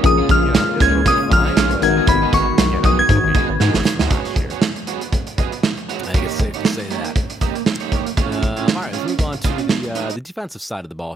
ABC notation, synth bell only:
X:1
M:4/4
L:1/16
Q:"Swing 16ths" 1/4=118
K:C#mix
V:1 name="Synth bell"
d'2 e'4 g'2 d'2 e'4 g'2 | b2 c'4 d' g'6 z3 | z16 | z16 |
z16 |]